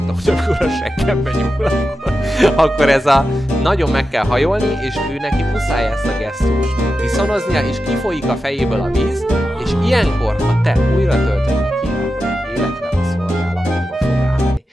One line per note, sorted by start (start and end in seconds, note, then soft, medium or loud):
0.00 0.18 F2 medium
0.00 0.11 F3 soft
0.00 0.11 C4 medium
0.00 0.12 D#4 medium
0.00 0.12 G#4 medium
0.25 0.56 D#2 medium
0.25 0.37 F3 medium
0.25 0.37 C4 medium
0.25 0.38 D#4 medium
0.25 0.37 G#4 medium
0.25 0.61 F5 medium
0.61 0.92 D2 medium
0.61 0.73 F3 medium
0.61 0.73 C4 medium
0.61 0.73 D#4 medium
0.61 0.74 G#4 medium
0.66 0.87 G#5 medium
0.88 0.99 G5 medium
0.97 1.84 C2 medium
0.97 1.19 C3 medium
0.97 1.19 G3 medium
0.97 1.19 A#3 medium
0.97 1.19 D#4 medium
0.97 1.19 G4 medium
1.02 1.11 F5 medium
1.25 1.56 D#5 medium
1.33 1.45 C3 medium
1.33 1.45 G3 medium
1.33 1.45 A#3 medium
1.33 1.45 D#4 medium
1.33 1.45 G4 loud
1.63 1.93 D5 medium
1.70 1.81 C3 medium
1.70 1.81 G3 medium
1.70 1.81 A#3 medium
1.70 1.81 D#4 loud
1.70 1.82 G4 medium
1.99 3.00 D#5 medium
2.06 2.93 G1 medium
2.06 2.27 C3 medium
2.06 2.28 G3 medium
2.06 2.28 A#3 medium
2.06 2.28 D#4 medium
2.06 2.28 G4 medium
2.42 2.53 C3 medium
2.42 2.54 G3 loud
2.42 2.54 A#3 medium
2.42 2.54 D#4 medium
2.42 2.54 G4 loud
2.78 2.89 C3 medium
2.78 2.89 G3 medium
2.78 2.90 A#3 medium
2.78 2.90 D#4 loud
2.78 2.90 G4 loud
3.13 4.02 C2 medium
3.13 3.35 C3 medium
3.13 3.35 G3 medium
3.13 3.35 A#3 medium
3.13 3.35 D#4 medium
3.13 3.36 G4 medium
3.49 3.61 C3 medium
3.49 3.61 G3 medium
3.49 3.61 A#3 medium
3.49 3.61 D#4 medium
3.49 3.62 G4 medium
3.86 3.98 C3 medium
3.86 3.98 G3 medium
3.86 3.98 A#3 medium
3.86 3.98 D#4 medium
3.86 3.98 G4 medium
4.23 5.10 G#1 medium
4.23 4.44 D#3 medium
4.23 4.44 G3 medium
4.23 4.45 C4 medium
4.23 4.45 D#4 medium
4.23 4.45 G#4 medium
4.60 4.71 D#3 medium
4.60 4.71 G3 medium
4.60 4.71 C4 medium
4.60 4.71 D#4 loud
4.60 4.71 G#4 loud
4.60 4.94 G5 medium
4.95 5.07 D#3 medium
4.95 5.07 G3 medium
4.95 5.07 C4 medium
4.95 5.07 D#4 medium
4.95 5.07 G#4 medium
4.95 5.07 A#5 loud
5.19 5.33 G#5 medium
5.31 6.19 G1 medium
5.31 5.53 D3 medium
5.31 5.53 F3 medium
5.31 5.53 B3 medium
5.31 5.53 D4 medium
5.31 5.53 G4 medium
5.31 5.52 G5 medium
5.54 5.88 F5 medium
5.68 5.79 D3 medium
5.68 5.79 F3 medium
5.68 5.80 B3 medium
5.68 5.80 D4 medium
5.68 5.80 G4 loud
5.90 6.24 D5 medium
6.05 6.16 D3 medium
6.05 6.16 F3 medium
6.05 6.16 B3 medium
6.05 6.16 D4 loud
6.05 6.16 G4 medium
6.25 8.17 C5 medium
6.40 7.27 C2 medium
6.40 6.62 C3 medium
6.40 6.62 G3 medium
6.40 6.62 A#3 medium
6.40 6.63 D#4 medium
6.40 6.63 G4 medium
6.63 6.96 D#5 loud
6.78 6.88 C3 medium
6.78 6.89 G3 medium
6.78 6.89 A#3 loud
6.78 6.89 D#4 medium
6.78 6.89 G4 medium
6.99 7.14 A#4 medium
7.13 7.24 C3 medium
7.13 7.24 G3 medium
7.13 7.24 A#3 medium
7.13 7.25 D#4 medium
7.13 7.25 G4 medium
7.13 7.37 C5 medium
7.37 7.50 A#4 medium
7.49 8.36 G1 medium
7.49 7.71 C3 medium
7.49 7.71 G3 medium
7.49 7.70 A#3 medium
7.49 7.71 D#4 medium
7.49 8.22 G4 medium
7.49 7.71 G4 medium
7.86 7.97 C3 medium
7.86 7.97 G3 medium
7.86 7.97 A#3 medium
7.86 7.97 D#4 medium
7.86 7.97 G4 medium
8.22 8.33 C3 medium
8.22 8.33 G3 medium
8.22 8.33 A#3 medium
8.22 8.33 D#4 medium
8.22 8.34 G4 medium
8.58 8.87 C2 medium
8.58 8.79 C3 medium
8.58 8.79 G3 medium
8.58 8.79 A#3 medium
8.58 8.79 D#4 medium
8.58 8.80 G4 medium
8.83 8.95 F4 medium
8.94 9.25 D2 medium
8.94 9.05 C3 medium
8.94 9.06 G3 loud
8.94 9.06 A#3 medium
8.94 9.06 D#4 medium
8.94 9.06 G4 loud
8.94 9.17 G4 medium
9.20 9.32 A4 medium
9.29 9.61 D#2 medium
9.29 9.41 C3 loud
9.29 9.41 G3 medium
9.29 9.41 A#3 medium
9.29 9.41 D#4 medium
9.29 9.41 G4 medium
9.29 9.53 A#4 medium
9.55 9.67 A4 medium
9.65 9.95 F2 medium
9.65 9.87 F3 medium
9.65 9.87 C4 medium
9.65 9.88 D#4 medium
9.65 9.88 G#4 medium
9.65 9.89 G#4 medium
9.91 10.03 A#4 medium
10.02 10.33 G#1 medium
10.02 10.14 F3 medium
10.02 10.14 C4 medium
10.02 10.14 D#4 medium
10.02 10.14 G#4 medium
10.02 10.25 D5 medium
10.27 10.40 C5 medium
10.39 10.70 A#1 medium
10.39 10.50 F3 medium
10.39 10.51 C4 medium
10.39 10.51 D#4 loud
10.39 10.51 G#4 loud
10.39 10.62 A#4 medium
10.63 10.76 B4 medium
10.75 11.62 C2 loud
10.75 10.97 C3 medium
10.75 10.97 G3 medium
10.75 10.97 A#3 medium
10.75 10.97 D#4 medium
10.75 10.97 G4 medium
10.75 11.10 C5 medium
11.11 11.23 C3 medium
11.11 11.23 G3 medium
11.11 11.23 A#3 medium
11.11 11.23 D#4 loud
11.11 11.23 G4 loud
11.11 11.34 F5 medium
11.35 11.48 D5 medium
11.48 11.59 C3 medium
11.48 11.59 G3 medium
11.48 11.60 A#3 medium
11.48 11.60 D#4 loud
11.48 11.60 G4 medium
11.48 11.70 D#5 medium
11.71 11.84 C#5 medium
11.84 12.71 G1 medium
11.84 12.06 C3 medium
11.84 12.06 G3 medium
11.84 12.06 A#3 medium
11.84 12.06 D#4 medium
11.84 12.06 G4 medium
11.84 12.19 C5 medium
12.20 12.31 C3 medium
12.20 12.32 G3 medium
12.20 12.32 A#3 medium
12.20 12.32 D#4 medium
12.20 12.32 G4 medium
12.20 12.43 F5 medium
12.43 12.57 D5 medium
12.56 12.68 C3 medium
12.56 12.68 G3 medium
12.56 12.68 A#3 medium
12.56 12.68 D#4 medium
12.56 12.68 G4 medium
12.56 12.79 D#5 loud
12.81 12.94 D5 medium
12.92 13.80 F2 medium
12.92 13.14 F3 medium
12.92 13.14 C4 medium
12.92 13.14 D#4 medium
12.92 13.14 G#4 medium
12.92 13.16 C5 medium
13.19 13.31 D#5 medium
13.29 13.40 F3 loud
13.29 13.41 C4 medium
13.29 13.41 D#4 medium
13.29 13.41 G#4 medium
13.33 13.53 F5 medium
13.55 13.67 F#5 medium
13.65 13.76 F3 medium
13.65 13.76 C4 medium
13.65 13.77 D#4 loud
13.65 13.77 G#4 loud
13.70 13.89 G5 medium
13.92 14.37 D#5 medium
14.01 14.57 C2 loud
14.01 14.23 C3 medium
14.01 14.23 G3 medium
14.01 14.23 A#3 medium
14.01 14.24 D#4 medium
14.01 14.23 G4 medium
14.39 14.50 C3 medium
14.39 14.50 G3 medium
14.39 14.50 A#3 medium
14.39 14.50 D#4 loud
14.39 14.50 G4 loud